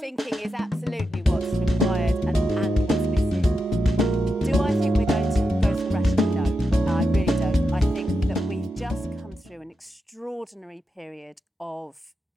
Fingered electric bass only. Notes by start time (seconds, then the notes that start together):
1.26 D#2
1.40 muted fingered electric bass stroke
1.52 A#1
2.23 D#2
2.49 G#2
2.90 D#2
3.17 G#2
3.31 F#2
3.44 D#2
3.59 muted fingered electric bass stroke
3.72 A#1
4.41 D#2
4.68 G#2
5.08 D#2
5.35 G#2
5.51 F#2
5.63 B1
5.90 F#2
6.59 B1
6.86 E2
7.27 B1
7.54 E2
7.68 D2
7.81 B1
8.08 F#2
8.76 B1
9.04 E2
9.44 B1
9.71 E2
9.86 D2